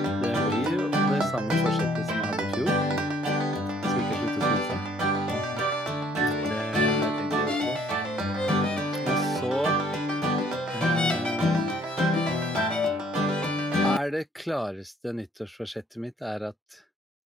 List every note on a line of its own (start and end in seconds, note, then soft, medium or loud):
0.00 0.24 G4 medium
0.04 0.61 G2 medium
0.04 0.33 G3 medium
0.24 0.49 G4 medium
0.34 0.49 D3 medium
0.34 1.65 G3 medium
0.34 0.50 G3 loud
0.34 0.44 B3 medium
0.34 0.50 B3 loud
0.34 0.44 G4 medium
0.34 0.49 G4 loud
0.34 0.44 D5 loud
0.34 0.45 G5 medium
0.50 0.64 B3 medium
0.50 0.63 G4 medium
0.50 0.64 A4 medium
0.64 0.92 D3 medium
0.64 0.95 B4 loud
0.79 1.69 G4 medium
0.92 1.20 D3 medium
0.92 1.21 G3 loud
0.92 1.02 B3 medium
0.92 1.21 B3 medium
0.92 1.02 G4 loud
0.92 1.22 G4 medium
0.92 1.07 D5 medium
0.92 1.03 D5 medium
0.92 1.03 G5 loud
1.07 1.20 B3 medium
1.20 1.77 C3 medium
1.20 1.37 E5 loud
1.38 1.50 C5 medium
1.50 1.78 E3 loud
1.50 1.79 G3 medium
1.50 1.60 C4 medium
1.50 1.79 C4 loud
1.50 1.60 E4 loud
1.50 1.79 E4 loud
1.50 1.67 B4 loud
1.50 1.61 C5 loud
1.50 1.61 G5 loud
1.66 1.79 A4 medium
1.79 2.07 B2 medium
1.79 1.94 G4 medium
1.95 2.23 G4 medium
2.08 2.36 A2 medium
2.08 2.18 C4 medium
2.08 2.32 E4 medium
2.08 2.18 E4 medium
2.08 2.19 C5 loud
2.08 2.19 G5 medium
2.23 2.31 G4 medium
2.33 2.38 A4 medium
2.39 2.94 G2 medium
2.39 2.53 B4 loud
2.53 2.81 D5 loud
2.66 2.95 D3 loud
2.66 2.95 G3 medium
2.66 2.76 B3 medium
2.66 2.95 B3 loud
2.66 2.97 G4 medium
2.66 2.76 G4 medium
2.66 2.96 G4 loud
2.66 2.77 D5 medium
2.66 2.77 G5 loud
2.82 3.22 D4 medium
2.91 2.97 B4 medium
2.97 3.24 D3 medium
2.97 3.09 G4 loud
3.10 3.51 G4 medium
3.23 3.53 D3 loud
3.23 3.53 G3 medium
3.23 3.34 B3 loud
3.23 3.54 B3 loud
3.23 3.53 D4 medium
3.23 3.35 G4 loud
3.23 3.35 D5 loud
3.23 3.35 G5 loud
3.28 3.54 G4 loud
3.40 3.52 B3 medium
3.53 4.10 G2 medium
3.53 3.95 B3 medium
3.69 4.12 D4 medium
3.83 4.11 D3 medium
3.83 4.24 G3 medium
3.83 4.11 G3 medium
3.83 3.93 B3 medium
3.83 4.11 B3 medium
3.83 3.93 G4 medium
3.83 4.12 G4 loud
3.83 3.93 D5 medium
3.83 3.93 G5 medium
3.98 4.39 B3 medium
3.98 4.14 B4 medium
4.12 4.39 D3 medium
4.12 4.56 D4 medium
4.12 4.41 D5 medium
4.28 4.67 G4 medium
4.40 4.56 D3 medium
4.40 4.82 G3 medium
4.40 4.56 G3 medium
4.40 4.51 B3 medium
4.40 4.57 B3 loud
4.40 4.51 G4 medium
4.40 4.56 G4 medium
4.40 4.51 D5 loud
4.40 4.83 D5 medium
4.40 4.51 G5 medium
4.56 4.71 B3 soft
4.56 4.85 D4 medium
4.56 4.70 G4 medium
4.70 5.26 G2 medium
4.70 5.12 B3 medium
4.86 5.28 D4 medium
4.99 5.27 D3 medium
4.99 5.41 G3 medium
4.99 5.27 G3 medium
4.99 5.09 B3 medium
4.99 5.28 B3 medium
4.99 5.09 G4 medium
4.99 5.28 G4 medium
4.99 5.09 D5 medium
4.99 5.10 G5 medium
5.14 5.55 B3 medium
5.14 5.30 B4 medium
5.28 5.57 B2 medium
5.28 5.72 D4 medium
5.28 5.57 D5 medium
5.43 5.84 G4 medium
5.57 5.86 C3 medium
5.57 5.86 G3 medium
5.57 5.67 B3 medium
5.57 5.67 G4 medium
5.57 5.99 D5 medium
5.57 5.68 D5 medium
5.57 5.68 G5 medium
5.72 6.02 D4 medium
5.86 6.14 D3 medium
5.86 6.14 A3 medium
6.02 6.31 D4 medium
6.15 6.43 D3 medium
6.15 6.57 A3 medium
6.15 6.25 A3 medium
6.15 6.43 A3 medium
6.15 6.44 D4 medium
6.15 6.25 F#4 medium
6.15 6.44 F#4 medium
6.15 6.26 D5 medium
6.15 6.26 A5 medium
6.31 6.45 D4 medium
6.31 6.45 A#4 medium
6.43 7.01 A2 medium
6.43 6.59 D4 medium
6.43 6.72 D5 medium
6.60 6.88 D4 medium
6.73 7.02 D3 medium
6.73 7.01 A3 medium
6.73 6.84 A3 loud
6.73 7.02 A3 loud
6.73 7.02 D4 medium
6.73 6.84 F#4 medium
6.73 7.02 F#4 loud
6.73 7.15 D5 loud
6.73 6.84 D5 medium
6.73 6.84 A5 loud
6.88 7.18 D4 medium
7.02 7.29 D3 medium
7.02 7.30 A3 medium
7.18 7.46 D4 medium
7.30 7.46 D3 medium
7.30 7.73 A3 medium
7.30 7.41 A3 medium
7.30 7.47 A3 medium
7.30 7.47 D4 medium
7.30 7.42 F#4 medium
7.30 7.46 F#4 medium
7.30 7.42 D5 medium
7.30 7.42 A5 medium
7.47 7.60 D4 medium
7.47 7.61 D4 medium
7.47 7.60 F#4 medium
7.47 7.62 F5 loud
7.60 7.89 B2 medium
7.60 7.75 D4 medium
7.60 7.78 F#5 loud
7.75 8.05 D4 medium
7.75 7.91 E5 medium
7.89 8.18 A2 medium
7.89 8.18 A3 medium
7.89 7.99 A3 medium
7.89 8.00 F#4 medium
7.89 8.06 D5 medium
7.89 8.00 D5 medium
7.89 8.00 A5 medium
8.05 8.93 D4 medium
8.05 8.20 C5 medium
8.18 8.75 G2 medium
8.18 8.48 G3 medium
8.18 8.34 B4 medium
8.34 8.63 B3 medium
8.34 8.50 C5 loud
8.48 8.63 D3 medium
8.48 9.06 G3 medium
8.48 8.64 G3 medium
8.48 8.58 B3 medium
8.48 8.64 B3 medium
8.48 8.58 G4 medium
8.48 8.63 G4 medium
8.48 8.62 D5 medium
8.48 8.58 D5 medium
8.48 8.58 G5 medium
8.63 9.04 B3 medium
8.63 8.78 B3 soft
8.63 8.77 G4 medium
8.63 8.78 D#5 loud
8.76 9.05 D3 medium
8.76 9.22 G4 medium
8.76 8.95 D5 medium
8.93 9.33 D4 medium
8.93 9.07 C5 medium
9.06 9.34 D3 medium
9.06 9.51 G3 medium
9.06 9.34 G3 loud
9.06 9.16 B3 loud
9.06 9.35 B3 medium
9.06 9.16 G4 medium
9.06 9.35 G4 loud
9.06 9.23 B4 medium
9.06 9.17 D5 medium
9.06 9.17 G5 loud
9.21 10.09 G4 medium
9.21 9.36 A4 medium
9.35 9.91 G2 medium
9.35 9.77 D3 medium
9.35 9.49 B4 medium
9.50 9.79 G3 medium
9.50 9.66 A4 medium
9.64 9.92 D3 medium
9.64 9.93 G3 medium
9.64 9.74 B3 medium
9.64 9.93 B3 medium
9.64 9.93 D4 medium
9.64 9.74 G4 medium
9.64 9.82 G4 medium
9.64 9.93 G4 medium
9.64 9.75 D5 medium
9.64 9.75 G5 medium
9.80 10.51 G3 medium
9.80 9.94 A4 medium
9.93 10.21 D3 medium
9.93 10.35 D4 medium
9.93 10.08 B4 medium
10.08 10.17 G4 medium
10.08 11.09 G4 medium
10.22 10.37 D3 medium
10.22 10.38 G3 medium
10.22 10.52 B3 medium
10.22 10.32 B3 medium
10.22 10.38 B3 medium
10.22 10.33 G4 medium
10.22 10.37 G4 medium
10.22 10.33 D5 medium
10.22 10.33 G5 loud
10.38 10.53 B3 medium
10.38 10.52 D4 medium
10.38 10.52 G4 medium
10.38 10.53 B4 medium
10.51 11.08 C3 medium
10.51 10.81 G3 medium
10.51 10.67 C5 medium
10.67 10.95 C4 medium
10.67 10.82 B4 loud
10.81 11.09 E3 medium
10.81 11.38 G3 medium
10.81 11.09 G3 medium
10.81 10.91 C4 medium
10.81 11.10 C4 medium
10.81 10.91 E4 medium
10.81 11.10 E4 loud
10.81 10.91 C5 medium
10.81 10.95 D5 medium
10.81 10.91 G5 loud
10.96 11.36 C4 medium
10.96 11.12 F#5 loud
11.10 11.66 G2 medium
11.10 11.54 G4 medium
11.10 11.24 E5 loud
11.25 11.65 E4 medium
11.25 11.33 G5 loud
11.39 11.55 E3 medium
11.39 11.97 G3 medium
11.39 11.55 G3 medium
11.39 11.49 C4 medium
11.39 11.56 C4 medium
11.39 11.49 E4 medium
11.39 11.56 E4 loud
11.39 11.49 C5 medium
11.39 11.50 G5 medium
11.55 11.69 E4 medium
11.55 12.42 G4 medium
11.59 11.70 C4 medium
11.67 12.25 C3 medium
11.67 12.10 C4 medium
11.67 11.82 G5 medium
11.83 12.24 E4 medium
11.83 11.98 E5 medium
11.97 12.13 E3 medium
11.97 12.55 G3 medium
11.97 12.13 G3 loud
11.97 12.07 C4 medium
11.97 12.13 C4 medium
11.97 12.07 E4 medium
11.97 12.13 E4 medium
11.97 12.12 C5 medium
11.97 12.08 C5 medium
11.97 12.08 G5 medium
12.12 12.53 C4 medium
12.12 12.28 C4 medium
12.12 12.27 E4 medium
12.12 12.28 D5 loud
12.26 12.55 B2 medium
12.26 12.68 E4 medium
12.26 12.55 C5 medium
12.26 12.57 E5 medium
12.42 13.58 G4 medium
12.55 12.84 A2 medium
12.55 12.99 G3 medium
12.55 12.65 C4 medium
12.55 12.65 E4 medium
12.55 12.66 C5 medium
12.55 12.70 E5 medium
12.55 12.66 G5 medium
12.55 12.70 A5 loud
12.70 12.85 E4 medium
12.70 12.83 D5 medium
12.70 12.84 F#5 medium
12.84 13.41 G2 medium
12.84 13.26 D3 medium
13.00 13.28 G3 medium
13.14 13.42 D3 medium
13.14 13.43 G3 medium
13.14 13.24 B3 medium
13.14 13.43 B3 medium
13.14 13.42 D4 medium
13.14 13.24 G4 medium
13.14 13.44 G4 medium
13.14 13.24 D5 medium
13.14 13.24 G5 loud
13.29 13.69 G3 medium
13.29 13.42 G4 medium
13.29 13.44 B4 loud
13.42 13.72 D3 medium
13.42 13.87 D4 medium
13.42 13.70 B4 medium
13.42 13.71 D5 medium
13.59 13.97 G4 medium
13.71 13.97 D3 loud
13.71 13.97 G3 loud
13.71 13.82 B3 medium
13.71 13.97 B3 medium
13.71 13.82 G4 medium
13.71 13.97 G4 loud
13.71 13.97 B4 medium
13.71 13.97 D5 medium
13.71 13.82 D5 medium
13.71 13.82 G5 medium
13.87 13.97 D4 medium